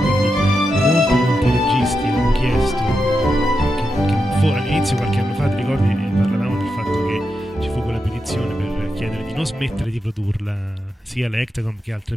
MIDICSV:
0, 0, Header, 1, 8, 480
1, 0, Start_track
1, 0, Key_signature, 1, "major"
1, 0, Tempo, 717703
1, 730, Time_signature, 4, 2, 24, 8
1, 6584, End_track
2, 0, Start_track
2, 0, Title_t, "Violin"
2, 0, Program_c, 0, 40
2, 20, Note_on_c, 0, 84, 103
2, 251, Note_on_c, 0, 86, 112
2, 261, Note_off_c, 0, 84, 0
2, 490, Note_off_c, 0, 86, 0
2, 494, Note_on_c, 0, 88, 117
2, 734, Note_on_c, 0, 83, 106
2, 744, Note_off_c, 0, 88, 0
2, 964, Note_off_c, 0, 83, 0
2, 968, Note_on_c, 0, 81, 103
2, 1214, Note_on_c, 0, 79, 98
2, 1224, Note_off_c, 0, 81, 0
2, 1456, Note_on_c, 0, 83, 89
2, 1466, Note_off_c, 0, 79, 0
2, 1568, Note_off_c, 0, 83, 0
2, 1572, Note_on_c, 0, 81, 82
2, 1681, Note_off_c, 0, 81, 0
2, 1685, Note_on_c, 0, 79, 93
2, 1929, Note_on_c, 0, 84, 88
2, 1939, Note_off_c, 0, 79, 0
2, 2158, Note_off_c, 0, 84, 0
2, 2162, Note_on_c, 0, 83, 99
2, 2407, Note_on_c, 0, 81, 94
2, 2417, Note_off_c, 0, 83, 0
2, 2649, Note_off_c, 0, 81, 0
2, 2652, Note_on_c, 0, 79, 100
2, 4075, Note_off_c, 0, 79, 0
2, 4336, Note_on_c, 0, 83, 84
2, 4819, Note_on_c, 0, 81, 57
2, 4829, Note_off_c, 0, 83, 0
2, 5053, Note_on_c, 0, 79, 54
2, 5063, Note_off_c, 0, 81, 0
2, 5292, Note_off_c, 0, 79, 0
2, 5296, Note_on_c, 0, 78, 53
2, 5539, Note_on_c, 0, 76, 52
2, 5549, Note_off_c, 0, 78, 0
2, 5770, Note_off_c, 0, 76, 0
2, 5774, Note_on_c, 0, 74, 51
2, 5998, Note_off_c, 0, 74, 0
2, 6002, Note_on_c, 0, 76, 57
2, 6251, Note_on_c, 0, 78, 57
2, 6261, Note_off_c, 0, 76, 0
2, 6372, Note_off_c, 0, 78, 0
2, 6377, Note_on_c, 0, 76, 50
2, 6424, Note_off_c, 0, 76, 0
2, 6497, Note_on_c, 0, 74, 58
2, 6584, Note_off_c, 0, 74, 0
2, 6584, End_track
3, 0, Start_track
3, 0, Title_t, "Violin section"
3, 0, Program_c, 1, 48
3, 22, Note_on_c, 1, 84, 124
3, 251, Note_off_c, 1, 84, 0
3, 259, Note_on_c, 1, 86, 119
3, 494, Note_off_c, 1, 86, 0
3, 494, Note_on_c, 1, 88, 122
3, 725, Note_on_c, 1, 83, 117
3, 726, Note_off_c, 1, 88, 0
3, 966, Note_off_c, 1, 83, 0
3, 969, Note_on_c, 1, 81, 123
3, 1203, Note_off_c, 1, 81, 0
3, 1207, Note_on_c, 1, 79, 107
3, 1442, Note_off_c, 1, 79, 0
3, 1449, Note_on_c, 1, 83, 108
3, 1567, Note_off_c, 1, 83, 0
3, 1576, Note_on_c, 1, 81, 104
3, 1688, Note_on_c, 1, 79, 110
3, 1691, Note_off_c, 1, 81, 0
3, 1922, Note_off_c, 1, 79, 0
3, 1925, Note_on_c, 1, 84, 103
3, 2165, Note_off_c, 1, 84, 0
3, 2166, Note_on_c, 1, 83, 115
3, 2407, Note_off_c, 1, 83, 0
3, 2409, Note_on_c, 1, 81, 97
3, 2650, Note_off_c, 1, 81, 0
3, 2652, Note_on_c, 1, 79, 102
3, 4075, Note_off_c, 1, 79, 0
3, 4583, Note_on_c, 1, 74, 36
3, 5036, Note_off_c, 1, 74, 0
3, 5066, Note_on_c, 1, 74, 37
3, 5533, Note_off_c, 1, 74, 0
3, 5536, Note_on_c, 1, 72, 40
3, 6490, Note_off_c, 1, 72, 0
3, 6496, Note_on_c, 1, 71, 43
3, 6584, Note_off_c, 1, 71, 0
3, 6584, End_track
4, 0, Start_track
4, 0, Title_t, "Violin section"
4, 0, Program_c, 2, 48
4, 16, Note_on_c, 2, 72, 105
4, 252, Note_on_c, 2, 74, 102
4, 253, Note_off_c, 2, 72, 0
4, 491, Note_off_c, 2, 74, 0
4, 491, Note_on_c, 2, 76, 111
4, 725, Note_off_c, 2, 76, 0
4, 731, Note_on_c, 2, 71, 104
4, 969, Note_off_c, 2, 71, 0
4, 972, Note_on_c, 2, 69, 91
4, 1206, Note_on_c, 2, 67, 103
4, 1209, Note_off_c, 2, 69, 0
4, 1443, Note_on_c, 2, 71, 94
4, 1446, Note_off_c, 2, 67, 0
4, 1560, Note_on_c, 2, 69, 86
4, 1564, Note_off_c, 2, 71, 0
4, 1683, Note_off_c, 2, 69, 0
4, 1685, Note_on_c, 2, 67, 81
4, 1921, Note_on_c, 2, 72, 96
4, 1925, Note_off_c, 2, 67, 0
4, 2158, Note_off_c, 2, 72, 0
4, 2168, Note_on_c, 2, 71, 96
4, 2404, Note_on_c, 2, 69, 85
4, 2408, Note_off_c, 2, 71, 0
4, 2642, Note_off_c, 2, 69, 0
4, 2645, Note_on_c, 2, 67, 87
4, 4098, Note_off_c, 2, 67, 0
4, 4584, Note_on_c, 2, 71, 37
4, 5514, Note_off_c, 2, 71, 0
4, 5540, Note_on_c, 2, 69, 37
4, 6012, Note_off_c, 2, 69, 0
4, 6020, Note_on_c, 2, 69, 41
4, 6485, Note_off_c, 2, 69, 0
4, 6496, Note_on_c, 2, 71, 37
4, 6584, Note_off_c, 2, 71, 0
4, 6584, End_track
5, 0, Start_track
5, 0, Title_t, "Viola section"
5, 0, Program_c, 3, 48
5, 15, Note_on_c, 3, 59, 67
5, 133, Note_off_c, 3, 59, 0
5, 134, Note_on_c, 3, 62, 70
5, 252, Note_on_c, 3, 59, 81
5, 253, Note_off_c, 3, 62, 0
5, 363, Note_off_c, 3, 59, 0
5, 372, Note_on_c, 3, 62, 76
5, 491, Note_off_c, 3, 62, 0
5, 493, Note_on_c, 3, 59, 77
5, 611, Note_off_c, 3, 59, 0
5, 614, Note_on_c, 3, 62, 69
5, 731, Note_off_c, 3, 62, 0
5, 732, Note_on_c, 3, 59, 82
5, 842, Note_off_c, 3, 59, 0
5, 856, Note_on_c, 3, 62, 72
5, 972, Note_off_c, 3, 62, 0
5, 972, Note_on_c, 3, 59, 80
5, 1089, Note_off_c, 3, 59, 0
5, 1095, Note_on_c, 3, 62, 70
5, 1210, Note_on_c, 3, 59, 68
5, 1211, Note_off_c, 3, 62, 0
5, 1320, Note_off_c, 3, 59, 0
5, 1336, Note_on_c, 3, 62, 64
5, 1451, Note_off_c, 3, 62, 0
5, 1459, Note_on_c, 3, 59, 67
5, 1572, Note_off_c, 3, 59, 0
5, 1572, Note_on_c, 3, 62, 71
5, 1689, Note_off_c, 3, 62, 0
5, 1691, Note_on_c, 3, 67, 75
5, 1800, Note_off_c, 3, 67, 0
5, 1814, Note_on_c, 3, 64, 66
5, 1930, Note_off_c, 3, 64, 0
5, 1932, Note_on_c, 3, 67, 61
5, 2049, Note_off_c, 3, 67, 0
5, 2053, Note_on_c, 3, 64, 69
5, 2168, Note_on_c, 3, 62, 71
5, 2169, Note_off_c, 3, 64, 0
5, 2279, Note_off_c, 3, 62, 0
5, 2291, Note_on_c, 3, 60, 71
5, 2409, Note_off_c, 3, 60, 0
5, 2414, Note_on_c, 3, 62, 64
5, 2531, Note_off_c, 3, 62, 0
5, 2531, Note_on_c, 3, 60, 57
5, 2650, Note_off_c, 3, 60, 0
5, 2651, Note_on_c, 3, 62, 68
5, 2762, Note_off_c, 3, 62, 0
5, 2773, Note_on_c, 3, 59, 61
5, 2892, Note_off_c, 3, 59, 0
5, 2892, Note_on_c, 3, 62, 65
5, 3012, Note_off_c, 3, 62, 0
5, 3012, Note_on_c, 3, 59, 59
5, 3130, Note_on_c, 3, 62, 61
5, 3132, Note_off_c, 3, 59, 0
5, 3243, Note_off_c, 3, 62, 0
5, 3251, Note_on_c, 3, 59, 54
5, 3369, Note_on_c, 3, 62, 56
5, 3373, Note_off_c, 3, 59, 0
5, 3493, Note_off_c, 3, 62, 0
5, 3493, Note_on_c, 3, 59, 62
5, 3614, Note_on_c, 3, 62, 65
5, 3615, Note_off_c, 3, 59, 0
5, 3728, Note_off_c, 3, 62, 0
5, 3733, Note_on_c, 3, 59, 61
5, 3849, Note_on_c, 3, 62, 58
5, 3856, Note_off_c, 3, 59, 0
5, 3975, Note_off_c, 3, 62, 0
5, 3975, Note_on_c, 3, 59, 62
5, 4093, Note_on_c, 3, 62, 62
5, 4098, Note_off_c, 3, 59, 0
5, 4209, Note_off_c, 3, 62, 0
5, 4218, Note_on_c, 3, 59, 59
5, 4338, Note_on_c, 3, 62, 59
5, 4341, Note_off_c, 3, 59, 0
5, 4461, Note_off_c, 3, 62, 0
5, 4464, Note_on_c, 3, 59, 58
5, 4579, Note_on_c, 3, 62, 42
5, 4584, Note_off_c, 3, 59, 0
5, 4805, Note_off_c, 3, 62, 0
5, 4823, Note_on_c, 3, 64, 42
5, 5051, Note_off_c, 3, 64, 0
5, 5059, Note_on_c, 3, 64, 36
5, 5529, Note_off_c, 3, 64, 0
5, 5542, Note_on_c, 3, 62, 39
5, 6015, Note_on_c, 3, 60, 42
5, 6017, Note_off_c, 3, 62, 0
5, 6492, Note_off_c, 3, 60, 0
5, 6495, Note_on_c, 3, 59, 41
5, 6584, Note_off_c, 3, 59, 0
5, 6584, End_track
6, 0, Start_track
6, 0, Title_t, "Harpsichord"
6, 0, Program_c, 4, 6
6, 0, Note_on_c, 4, 59, 66
6, 0, Note_on_c, 4, 62, 72
6, 0, Note_on_c, 4, 67, 72
6, 15, Note_on_c, 4, 43, 79
6, 229, Note_off_c, 4, 43, 0
6, 253, Note_on_c, 4, 43, 69
6, 468, Note_off_c, 4, 43, 0
6, 495, Note_on_c, 4, 43, 68
6, 688, Note_off_c, 4, 59, 0
6, 691, Note_off_c, 4, 62, 0
6, 699, Note_off_c, 4, 67, 0
6, 699, Note_on_c, 4, 62, 66
6, 708, Note_off_c, 4, 43, 0
6, 710, Note_on_c, 4, 67, 68
6, 728, Note_on_c, 4, 47, 77
6, 943, Note_off_c, 4, 47, 0
6, 964, Note_on_c, 4, 47, 70
6, 1181, Note_off_c, 4, 47, 0
6, 1204, Note_on_c, 4, 47, 75
6, 1421, Note_off_c, 4, 47, 0
6, 1445, Note_on_c, 4, 47, 70
6, 1644, Note_off_c, 4, 62, 0
6, 1649, Note_off_c, 4, 67, 0
6, 1655, Note_on_c, 4, 60, 61
6, 1661, Note_off_c, 4, 47, 0
6, 1662, Note_on_c, 4, 64, 63
6, 1673, Note_on_c, 4, 67, 62
6, 1685, Note_on_c, 4, 48, 74
6, 1901, Note_off_c, 4, 48, 0
6, 1925, Note_on_c, 4, 48, 64
6, 2121, Note_off_c, 4, 60, 0
6, 2129, Note_on_c, 4, 60, 54
6, 2139, Note_off_c, 4, 64, 0
6, 2139, Note_on_c, 4, 62, 61
6, 2141, Note_off_c, 4, 48, 0
6, 2145, Note_off_c, 4, 67, 0
6, 2149, Note_on_c, 4, 66, 53
6, 2159, Note_on_c, 4, 50, 63
6, 2379, Note_off_c, 4, 50, 0
6, 2408, Note_on_c, 4, 50, 59
6, 2614, Note_off_c, 4, 62, 0
6, 2615, Note_off_c, 4, 60, 0
6, 2615, Note_on_c, 4, 59, 57
6, 2622, Note_on_c, 4, 62, 61
6, 2625, Note_off_c, 4, 50, 0
6, 2625, Note_off_c, 4, 66, 0
6, 2635, Note_on_c, 4, 67, 60
6, 2643, Note_on_c, 4, 43, 62
6, 2863, Note_off_c, 4, 43, 0
6, 2883, Note_on_c, 4, 43, 55
6, 3104, Note_off_c, 4, 43, 0
6, 3125, Note_on_c, 4, 43, 63
6, 3346, Note_off_c, 4, 43, 0
6, 3376, Note_on_c, 4, 43, 61
6, 3593, Note_off_c, 4, 43, 0
6, 3617, Note_on_c, 4, 43, 63
6, 3834, Note_off_c, 4, 43, 0
6, 3860, Note_on_c, 4, 43, 65
6, 4077, Note_off_c, 4, 43, 0
6, 4093, Note_on_c, 4, 43, 56
6, 4314, Note_off_c, 4, 43, 0
6, 4340, Note_on_c, 4, 43, 53
6, 4540, Note_off_c, 4, 59, 0
6, 4544, Note_off_c, 4, 62, 0
6, 4550, Note_off_c, 4, 67, 0
6, 4558, Note_off_c, 4, 43, 0
6, 4585, Note_on_c, 4, 42, 32
6, 4585, Note_on_c, 4, 57, 25
6, 4587, Note_on_c, 4, 62, 25
6, 4591, Note_on_c, 4, 69, 26
6, 5037, Note_off_c, 4, 42, 0
6, 5061, Note_on_c, 4, 38, 34
6, 5513, Note_off_c, 4, 38, 0
6, 5515, Note_off_c, 4, 57, 0
6, 5516, Note_off_c, 4, 62, 0
6, 5518, Note_off_c, 4, 69, 0
6, 5540, Note_on_c, 4, 42, 37
6, 5541, Note_on_c, 4, 60, 30
6, 5545, Note_on_c, 4, 62, 29
6, 5547, Note_on_c, 4, 69, 28
6, 5990, Note_off_c, 4, 42, 0
6, 6018, Note_on_c, 4, 45, 37
6, 6466, Note_off_c, 4, 45, 0
6, 6466, Note_off_c, 4, 60, 0
6, 6468, Note_off_c, 4, 62, 0
6, 6469, Note_off_c, 4, 69, 0
6, 6488, Note_on_c, 4, 43, 35
6, 6584, Note_off_c, 4, 43, 0
6, 6584, End_track
7, 0, Start_track
7, 0, Title_t, "Cello section"
7, 0, Program_c, 5, 48
7, 16, Note_on_c, 5, 43, 89
7, 69, Note_off_c, 5, 43, 0
7, 251, Note_on_c, 5, 43, 89
7, 304, Note_off_c, 5, 43, 0
7, 490, Note_on_c, 5, 43, 87
7, 543, Note_off_c, 5, 43, 0
7, 729, Note_on_c, 5, 47, 96
7, 782, Note_off_c, 5, 47, 0
7, 966, Note_on_c, 5, 47, 81
7, 1020, Note_off_c, 5, 47, 0
7, 1201, Note_on_c, 5, 47, 84
7, 1254, Note_off_c, 5, 47, 0
7, 1442, Note_on_c, 5, 47, 83
7, 1496, Note_off_c, 5, 47, 0
7, 1677, Note_on_c, 5, 48, 87
7, 1731, Note_off_c, 5, 48, 0
7, 1918, Note_on_c, 5, 48, 83
7, 1971, Note_off_c, 5, 48, 0
7, 2159, Note_on_c, 5, 50, 76
7, 2213, Note_off_c, 5, 50, 0
7, 2401, Note_on_c, 5, 50, 72
7, 2454, Note_off_c, 5, 50, 0
7, 2643, Note_on_c, 5, 43, 82
7, 2696, Note_off_c, 5, 43, 0
7, 2886, Note_on_c, 5, 43, 73
7, 2940, Note_off_c, 5, 43, 0
7, 3128, Note_on_c, 5, 43, 75
7, 3182, Note_off_c, 5, 43, 0
7, 3368, Note_on_c, 5, 43, 73
7, 3422, Note_off_c, 5, 43, 0
7, 3612, Note_on_c, 5, 43, 76
7, 3666, Note_off_c, 5, 43, 0
7, 3857, Note_on_c, 5, 43, 73
7, 3911, Note_off_c, 5, 43, 0
7, 4098, Note_on_c, 5, 43, 75
7, 4151, Note_off_c, 5, 43, 0
7, 4338, Note_on_c, 5, 43, 72
7, 4392, Note_off_c, 5, 43, 0
7, 4584, Note_on_c, 5, 42, 49
7, 5037, Note_off_c, 5, 42, 0
7, 5060, Note_on_c, 5, 38, 43
7, 5512, Note_off_c, 5, 38, 0
7, 5536, Note_on_c, 5, 42, 46
7, 5987, Note_off_c, 5, 42, 0
7, 6013, Note_on_c, 5, 45, 45
7, 6464, Note_off_c, 5, 45, 0
7, 6493, Note_on_c, 5, 43, 54
7, 6584, Note_off_c, 5, 43, 0
7, 6584, End_track
8, 0, Start_track
8, 0, Title_t, "Double bass section"
8, 0, Program_c, 6, 48
8, 19, Note_on_c, 6, 31, 94
8, 72, Note_off_c, 6, 31, 0
8, 257, Note_on_c, 6, 31, 88
8, 310, Note_off_c, 6, 31, 0
8, 494, Note_on_c, 6, 31, 82
8, 547, Note_off_c, 6, 31, 0
8, 737, Note_on_c, 6, 35, 97
8, 790, Note_off_c, 6, 35, 0
8, 972, Note_on_c, 6, 35, 87
8, 1025, Note_off_c, 6, 35, 0
8, 1211, Note_on_c, 6, 35, 87
8, 1265, Note_off_c, 6, 35, 0
8, 1446, Note_on_c, 6, 35, 82
8, 1500, Note_off_c, 6, 35, 0
8, 1688, Note_on_c, 6, 36, 89
8, 1741, Note_off_c, 6, 36, 0
8, 1926, Note_on_c, 6, 36, 80
8, 1980, Note_off_c, 6, 36, 0
8, 2165, Note_on_c, 6, 38, 78
8, 2218, Note_off_c, 6, 38, 0
8, 2408, Note_on_c, 6, 38, 75
8, 2462, Note_off_c, 6, 38, 0
8, 2648, Note_on_c, 6, 31, 82
8, 2702, Note_off_c, 6, 31, 0
8, 2892, Note_on_c, 6, 31, 78
8, 2946, Note_off_c, 6, 31, 0
8, 3134, Note_on_c, 6, 31, 79
8, 3188, Note_off_c, 6, 31, 0
8, 3371, Note_on_c, 6, 31, 74
8, 3425, Note_off_c, 6, 31, 0
8, 3614, Note_on_c, 6, 31, 76
8, 3668, Note_off_c, 6, 31, 0
8, 3858, Note_on_c, 6, 31, 71
8, 3912, Note_off_c, 6, 31, 0
8, 4099, Note_on_c, 6, 31, 71
8, 4152, Note_off_c, 6, 31, 0
8, 4340, Note_on_c, 6, 31, 68
8, 4393, Note_off_c, 6, 31, 0
8, 4581, Note_on_c, 6, 30, 47
8, 5035, Note_off_c, 6, 30, 0
8, 5063, Note_on_c, 6, 38, 48
8, 5514, Note_off_c, 6, 38, 0
8, 5542, Note_on_c, 6, 30, 49
8, 5990, Note_off_c, 6, 30, 0
8, 6014, Note_on_c, 6, 33, 45
8, 6464, Note_off_c, 6, 33, 0
8, 6491, Note_on_c, 6, 31, 54
8, 6584, Note_off_c, 6, 31, 0
8, 6584, End_track
0, 0, End_of_file